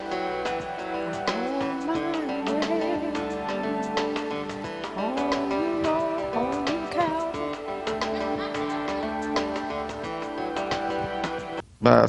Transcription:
0.00 0.22 E1 loud
0.00 1.92 E4 medium
0.00 1.92 B4 medium
0.00 1.92 F#5 medium
0.00 1.92 G5 medium
0.11 0.43 F#3 loud
0.11 shaker soft
0.26 0.73 B1 medium
0.45 0.77 E3 medium
0.45 cajon bass medium
0.45 cajon slap medium
0.45 shaker medium
0.60 kick loud
0.60 shaker soft
0.78 1.23 E1 medium
0.78 0.93 F#3 medium
0.78 cajon slap soft
0.78 shaker soft
0.94 1.26 G3 medium
1.13 cajon bass medium
1.13 shaker medium
1.27 1.43 E1 medium
1.27 1.45 F#3 medium
1.27 snare loud
1.27 shaker medium
1.47 shaker soft
1.61 1.89 E1 loud
1.61 1.72 E3 medium
1.61 cajon bass medium
1.61 kick loud
1.61 cajon slap medium
1.81 shaker medium
1.94 2.10 G1 medium
1.94 2.13 D3 loud
1.94 4.62 G3 medium
1.94 4.62 D4 medium
1.94 4.62 A4 medium
1.94 4.62 A5 medium
1.94 kick loud
1.94 shaker medium
2.14 cajon slap medium
2.14 shaker soft
2.29 2.39 G3 medium
2.47 2.92 G1 medium
2.47 2.79 A3 medium
2.47 cajon slap medium
2.47 shaker medium
2.62 snare medium
2.62 shaker medium
2.81 3.13 G3 medium
2.81 shaker soft
2.96 3.43 D2 medium
2.96 kick loud
3.15 3.47 D3 medium
3.15 cajon bass medium
3.15 cajon slap medium
3.15 shaker medium
3.30 shaker medium
3.48 3.93 G1 medium
3.48 3.63 G3 medium
3.48 snare soft
3.48 shaker soft
3.63 3.95 A3 medium
3.83 shaker medium
3.97 4.13 G1 medium
3.97 4.15 G3 medium
3.97 snare loud
3.97 shaker medium
4.16 cajon slap medium
4.16 shaker soft
4.30 4.59 G1 loud
4.30 4.41 D3 medium
4.49 cajon bass medium
4.49 shaker medium
4.64 4.80 C2 medium
4.64 4.82 E3 medium
4.64 7.31 G4 medium
4.64 7.31 D5 medium
4.64 10.00 E5 medium
4.64 kick loud
4.64 shaker medium
4.84 cajon slap medium
4.84 shaker soft
4.98 5.09 G3 medium
5.17 5.61 C2 medium
5.17 5.49 B3 medium
5.17 cajon slap medium
5.17 shaker medium
5.32 snare medium
5.32 shaker medium
5.51 5.82 G3 medium
5.51 shaker soft
5.66 6.13 G1 medium
5.84 6.16 E3 medium
5.84 cajon bass medium
5.84 cajon slap medium
5.84 shaker medium
5.99 kick loud
5.99 shaker medium
6.18 6.62 C2 medium
6.18 6.32 G3 medium
6.18 cajon slap soft
6.18 shaker soft
6.33 6.65 B3 medium
6.52 cajon bass medium
6.52 shaker medium
6.67 6.82 C2 medium
6.67 6.85 G3 medium
6.67 snare medium
6.67 shaker medium
6.86 shaker soft
7.00 7.29 C2 loud
7.00 7.11 E3 medium
7.00 kick loud
7.00 cajon bass medium
7.00 cajon slap medium
7.20 shaker medium
7.34 7.50 D2 loud
7.34 7.52 D3 medium
7.34 10.01 D4 medium
7.34 10.01 A4 medium
7.34 10.01 G5 medium
7.34 kick loud
7.34 shaker medium
7.53 cajon slap medium
7.53 shaker soft
7.68 7.79 G3 medium
7.87 8.31 D2 loud
7.87 8.18 A3 medium
7.87 cajon slap medium
7.87 shaker medium
8.01 snare medium
8.01 shaker medium
8.20 8.52 G3 medium
8.20 shaker soft
8.35 8.82 A1 medium
8.35 kick loud
8.54 8.86 D3 medium
8.54 cajon bass medium
8.54 cajon slap medium
8.54 shaker medium
8.69 shaker medium
8.88 9.32 D2 medium
8.88 9.02 G3 medium
8.88 snare soft
8.88 shaker soft
9.03 9.35 A3 medium
9.22 shaker medium
9.36 9.52 D2 medium
9.36 9.54 G3 medium
9.36 snare medium
9.36 shaker medium
9.56 cajon slap medium
9.56 shaker soft
9.70 9.98 D2 loud
9.70 9.81 D3 medium
9.89 cajon bass medium
9.89 shaker medium
10.03 10.19 E1 medium
10.03 10.22 E3 medium
10.03 11.60 E4 medium
10.03 11.60 B4 medium
10.03 11.60 F#5 medium
10.03 11.60 G5 medium
10.03 kick loud
10.03 shaker medium
10.22 cajon slap medium
10.22 shaker soft
10.38 10.48 F#3 medium
10.56 11.01 E1 loud
10.56 10.88 G3 medium
10.56 cajon slap medium
10.56 shaker medium
10.71 snare medium
10.71 shaker medium
10.90 11.22 G3 medium
10.90 shaker soft
11.05 11.52 B1 medium
11.24 11.56 E3 medium
11.24 cajon bass medium
11.24 cajon slap medium
11.24 low conga medium
11.24 shaker medium
11.38 kick loud
11.38 shaker medium

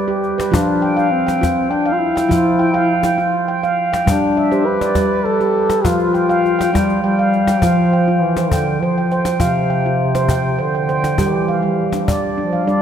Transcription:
0.00 0.21 G4 medium
0.00 0.37 B4 medium
0.08 0.37 G4 medium
0.23 cajon slap soft
0.38 0.67 B4 medium
0.38 cajon slap medium
0.51 0.78 F3 medium
0.51 1.13 D4 medium
0.51 0.82 F4 medium
0.51 cajon bass medium
0.82 0.96 G5 medium
0.97 1.26 F5 medium
0.97 1.26 G5 medium
0.97 cajon slap soft
1.12 1.72 C4 medium
1.27 1.69 G5 medium
1.27 cajon slap soft
1.41 1.71 F4 medium
1.41 cajon bass medium
1.41 cajon slap soft
1.70 1.94 D4 loud
1.70 2.14 G5 medium
1.86 2.15 F5 medium
1.93 2.01 F4 medium
1.99 3.18 E4 loud
2.16 2.58 G5 medium
2.16 cajon slap soft
2.29 2.55 F3 medium
2.29 2.59 F4 medium
2.29 cajon bass soft
2.59 2.73 G5 medium
2.74 3.04 F5 medium
2.74 3.03 G5 medium
2.74 cajon slap soft
3.03 3.47 G5 medium
3.03 cajon slap soft
3.18 3.48 F4 medium
3.18 cajon slap soft
3.48 3.91 G5 medium
3.63 3.93 F5 medium
3.63 cajon slap soft
3.93 4.22 G5 medium
3.93 cajon slap soft
4.06 4.36 G3 medium
4.06 4.68 D4 loud
4.06 cajon bass medium
4.37 4.81 E5 medium
4.52 4.81 G4 medium
4.52 4.96 C5 medium
4.52 cajon slap soft
4.66 5.27 B4 loud
4.81 5.26 D5 medium
4.81 cajon slap soft
4.95 5.25 G3 medium
4.95 cajon bass medium
4.95 cajon slap soft
5.25 5.87 A4 loud
5.25 5.70 B4 medium
5.40 5.70 G4 medium
5.40 cajon slap soft
5.70 6.00 B4 medium
5.70 cajon slap soft
5.84 6.11 F3 medium
5.84 6.14 F4 medium
5.84 6.72 F4 loud
5.84 cajon bass medium
5.99 cajon slap soft
6.14 6.28 G5 medium
6.14 cajon slap soft
6.29 6.59 F5 medium
6.29 6.58 G5 medium
6.29 cajon slap soft
6.45 cajon slap soft
6.59 7.03 G5 medium
6.59 cajon slap soft
6.73 7.01 G3 loud
6.73 7.03 F4 medium
6.73 cajon bass medium
6.73 cajon slap soft
6.89 cajon slap soft
7.03 7.63 G3 loud
7.03 7.47 G5 medium
7.19 7.48 F5 medium
7.33 cajon slap soft
7.47 7.78 G5 medium
7.47 cajon slap soft
7.62 8.22 F3 medium
7.62 8.67 F3 medium
7.62 7.92 F4 medium
7.62 8.07 F5 medium
7.62 cajon bass soft
7.93 8.37 G5 medium
8.08 8.37 F4 medium
8.21 8.53 E3 medium
8.37 8.67 C5 medium
8.37 cajon slap soft
8.51 8.82 D3 medium
8.51 8.97 G5 medium
8.51 cajon bass medium
8.81 9.40 F3 medium
8.81 9.11 C5 medium
8.98 9.11 G5 medium
9.11 9.41 C5 medium
9.11 9.26 G5 medium
9.11 cajon slap soft
9.25 9.69 G5 medium
9.25 cajon slap soft
9.40 10.62 C3 medium
9.40 10.45 F3 medium
9.40 9.70 F4 medium
9.40 9.85 F5 medium
9.40 cajon bass medium
9.70 10.15 G5 medium
9.86 10.15 F4 medium
10.15 10.45 C5 medium
10.15 cajon slap soft
10.29 10.73 G5 medium
10.29 cajon bass soft
10.59 11.21 D3 medium
10.59 10.88 C5 medium
10.75 10.88 G5 medium
10.88 11.19 C5 medium
10.88 11.03 G5 medium
10.88 cajon slap soft
11.04 11.34 G5 medium
11.04 cajon slap soft
11.18 12.08 E3 medium
11.18 11.48 G3 medium
11.18 11.63 G4 medium
11.18 cajon bass soft
11.48 11.93 F5 medium
11.63 11.93 G3 medium
11.92 12.23 D4 medium
11.92 cajon slap soft
12.08 12.53 D5 medium
12.08 cajon bass medium
12.38 12.68 F3 medium
12.38 12.66 D4 medium
12.53 12.81 F5 medium
12.67 12.81 G3 medium
12.67 12.81 D4 medium
12.67 12.81 D5 medium
12.67 cajon slap soft

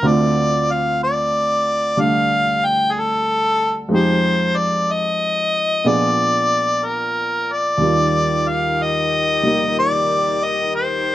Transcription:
0.03 3.91 D2 soft
0.03 1.95 D3 soft
0.03 1.97 A3 soft
0.03 3.91 C4 soft
0.03 3.92 F4 medium
0.07 0.73 D5 medium
0.72 1.01 F5 medium
1.04 2.02 D5 medium
1.97 3.91 D3 soft
1.97 3.91 G3 soft
1.97 3.91 A3 soft
1.97 3.92 D4 soft
2.01 2.67 F5 medium
2.65 2.93 G5 medium
2.92 3.01 G#4 medium
2.99 3.79 A4 medium
3.89 5.85 F2 medium
3.89 5.83 F3 soft
3.89 5.85 G#3 soft
3.89 5.86 D#4 soft
3.94 5.87 G4 soft
3.94 4.59 C5 medium
4.57 4.93 D5 medium
4.92 5.89 D#5 medium
5.84 7.81 A#2 soft
5.84 7.81 F3 soft
5.84 7.82 B3 soft
5.84 7.82 D4 soft
5.84 7.82 G#4 medium
5.84 6.87 D5 medium
6.86 7.54 A#4 medium
7.53 8.50 D5 medium
7.78 11.15 D#2 soft
7.78 11.15 D#3 soft
7.78 11.15 D#3 medium
7.78 9.42 G3 soft
7.78 11.15 G4 medium
7.83 11.15 F4 soft
8.48 8.84 F5 medium
8.83 9.78 D#5 medium
9.43 11.15 G3 soft
9.43 11.15 A#3 soft
9.43 11.15 D#4 soft
9.43 11.15 G4 soft
9.79 10.46 D5 medium
10.44 10.75 D#5 medium
10.76 11.15 C5 medium

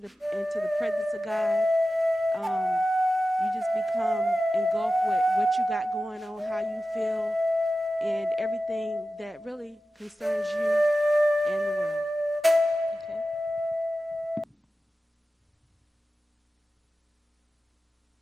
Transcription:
0.21 1.27 D5 medium
1.29 2.38 E5 medium
2.43 2.49 A5 medium
2.48 3.63 F#5 medium
3.62 4.73 E5 medium
4.72 4.91 F5 medium
4.91 6.03 F#5 medium
6.38 8.99 E5 medium
10.22 12.39 D5 medium
12.44 14.44 E5 medium

